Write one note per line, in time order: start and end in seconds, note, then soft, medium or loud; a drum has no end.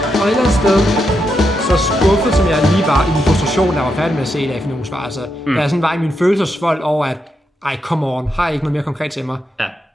0.02 0.13 D4 soft
0.02 0.14 F#4 soft
0.02 0.14 A4 medium
0.02 0.09 D5 medium
0.02 0.14 E5 medium
0.02 0.09 F#5 medium
0.02 0.10 B5 medium
0.02 ride medium
0.12 0.31 A2 loud
0.12 0.33 A3 medium
0.12 0.34 D4 medium
0.12 0.33 F#4 medium
0.12 0.31 A4 medium
0.12 0.25 D5 medium
0.12 0.96 D5 medium
0.12 0.26 F#5 medium
0.12 0.26 B5 medium
0.12 snare loud
0.12 ride medium
0.32 0.43 F#2 medium
0.32 0.44 D4 soft
0.32 0.45 F#4 medium
0.32 0.44 A4 medium
0.32 0.40 D5 medium
0.32 0.40 F#5 medium
0.32 0.41 A5 medium
0.32 ride medium
0.44 0.62 B1 medium
0.44 0.64 D3 medium
0.44 0.65 A3 medium
0.44 0.65 D4 medium
0.44 0.64 F#4 medium
0.44 0.63 A4 medium
0.44 0.56 D5 loud
0.44 0.57 F#5 medium
0.44 0.57 B5 loud
0.44 kick loud
0.44 snare medium
0.64 0.75 D4 medium
0.64 0.76 F#4 medium
0.64 0.76 A4 medium
0.64 0.71 D5 loud
0.64 0.72 F#5 medium
0.64 0.72 A5 loud
0.64 muted upright bass stroke medium
0.64 snare medium
0.75 0.93 G#1 medium
0.75 0.95 A3 medium
0.75 0.96 D4 medium
0.75 0.95 F#4 medium
0.75 0.93 A4 medium
0.75 0.88 D5 medium
0.75 0.88 F#5 medium
0.75 0.89 A5 medium
0.75 snare medium
0.87 snare loud
0.94 1.08 D4 medium
0.94 1.08 F#4 medium
0.94 1.07 A4 medium
0.94 1.02 D5 loud
0.94 1.03 F#5 medium
0.94 1.03 A5 loud
0.94 muted upright bass stroke medium
0.94 snare medium
1.06 1.22 A1 loud
1.06 1.27 A2 medium
1.06 1.27 E3 medium
1.06 1.27 G3 medium
1.06 1.28 C#4 medium
1.06 1.26 G4 medium
1.06 1.25 A4 medium
1.06 1.28 A4 medium
1.06 1.19 C#5 loud
1.06 1.20 E5 medium
1.06 1.20 A5 loud
1.06 kick medium
1.06 closed hi-hat medium
1.26 1.38 G3 soft
1.26 1.38 C#4 soft
1.26 1.39 G4 soft
1.26 1.38 A4 medium
1.26 1.60 B4 medium
1.26 1.34 C#5 medium
1.26 1.34 E5 medium
1.26 1.35 B5 medium
1.26 muted upright bass stroke medium
1.26 closed hi-hat medium
1.38 1.53 C#2 medium
1.38 1.58 A2 medium
1.38 1.58 E3 medium
1.38 1.59 G3 medium
1.38 1.59 C#4 medium
1.38 1.58 G4 medium
1.38 1.56 A4 medium
1.38 1.50 C#5 medium
1.38 1.51 E5 medium
1.38 1.51 B5 medium
1.38 snare loud
1.38 closed hi-hat medium
1.58 1.68 G3 soft
1.58 1.69 C#4 medium
1.58 1.70 G4 medium
1.58 1.70 A4 medium
1.58 1.65 C#5 medium
1.58 1.90 C#5 loud
1.58 1.65 E5 medium
1.58 1.66 G5 medium
1.58 closed hi-hat medium
1.69 1.84 A1 loud
1.69 1.89 G3 medium
1.69 1.90 C#4 medium
1.69 1.89 G4 medium
1.69 1.88 A4 medium
1.69 1.82 C#5 loud
1.69 1.82 E5 loud
1.69 1.82 F#5 loud
1.69 kick loud
1.69 closed hi-hat medium
1.89 1.98 E2 medium
1.89 2.01 G3 soft
1.89 2.01 C#4 medium
1.89 2.02 G4 medium
1.89 2.01 A4 medium
1.89 1.96 C#5 medium
1.89 1.97 E5 medium
1.89 1.98 E5 loud
1.89 1.97 A5 medium
1.89 snare soft
1.89 closed hi-hat medium
1.99 2.16 E2 medium
1.99 2.21 A2 medium
1.99 2.21 E3 medium
1.99 2.21 G3 medium
1.99 2.22 C#4 medium
1.99 2.13 C#5 medium
1.99 2.13 E5 medium
1.99 2.22 E5 loud
1.99 2.01 F#5 medium
1.99 2.13 A5 medium
1.99 kick medium
1.99 snare loud
1.99 closed hi-hat medium
2.03 2.20 G4 medium
2.03 2.19 A4 medium
2.20 2.32 G3 soft
2.20 2.33 C#4 medium
2.20 2.33 G4 medium
2.20 2.32 A4 medium
2.20 2.28 C#5 medium
2.20 2.89 D5 medium
2.20 2.28 E5 medium
2.20 2.28 A5 medium
2.20 muted upright bass stroke medium
2.20 closed hi-hat medium
2.32 2.47 D2 medium
2.32 2.52 D3 medium
2.32 2.52 A3 medium
2.32 2.53 D4 medium
2.32 2.53 F#4 medium
2.32 2.51 A4 medium
2.32 2.44 D5 loud
2.32 2.44 F#5 medium
2.32 2.44 A5 loud
2.32 kick loud
2.32 closed hi-hat medium
2.51 2.64 F#4 soft
2.51 2.64 A4 medium
2.51 2.59 D5 medium
2.51 2.59 F#5 medium
2.51 2.59 A5 medium
2.51 muted upright bass stroke medium
2.51 snare soft
2.51 closed hi-hat medium
2.55 2.63 D4 soft
2.63 2.78 G2 loud
2.63 2.83 D3 medium
2.63 2.84 A3 medium
2.63 2.84 D4 medium
2.63 2.83 F#4 medium
2.63 2.81 A4 medium
2.63 2.75 D5 medium
2.63 2.76 F#5 medium
2.63 2.76 A5 loud
2.63 snare loud
2.63 closed hi-hat medium
2.82 2.94 D4 medium
2.82 2.95 F#4 soft
2.82 2.95 A4 medium
2.82 2.90 D5 medium
2.82 2.90 F#5 medium
2.82 2.91 A5 loud
2.82 muted upright bass stroke medium
2.82 closed hi-hat medium
2.89 3.23 C#5 medium
2.94 3.09 B2 loud
2.94 3.14 A3 medium
2.94 3.15 D4 medium
2.94 3.14 F#4 medium
2.94 3.13 A4 medium
2.94 3.07 D5 loud
2.94 3.07 F#5 loud
2.94 3.07 A5 loud
2.94 kick loud
2.94 closed hi-hat medium
3.14 3.23 F#2 medium
3.14 3.26 D4 soft
3.14 3.26 F#4 medium
3.14 3.26 A4 medium
3.14 3.21 D5 medium
3.14 3.22 F#5 medium
3.14 3.22 A5 loud
3.14 closed hi-hat medium
3.25 3.40 F#2 medium
3.25 3.46 D3 medium
3.25 3.46 A3 medium
3.25 3.46 D4 medium
3.25 3.46 F#4 medium
3.25 3.44 A4 medium
3.25 3.38 D5 medium
3.25 3.38 F#5 medium
3.25 3.38 A5 loud
3.25 kick medium
3.25 snare loud
3.25 closed hi-hat medium
3.45 3.58 D4 soft
3.45 3.58 F#4 medium
3.45 3.57 A4 medium
3.45 3.53 D5 medium
3.45 3.53 F#5 medium
3.45 3.53 A5 loud
3.45 muted upright bass stroke medium
3.45 closed hi-hat medium
3.55 6.61 D2 medium
3.55 7.05 D3 medium
3.55 7.07 A3 medium
3.55 6.58 D5 medium
3.55 6.61 F#5 medium
3.59 7.09 D4 medium
3.59 7.11 F#4 medium
3.59 7.13 A4 medium
3.59 6.63 A5 medium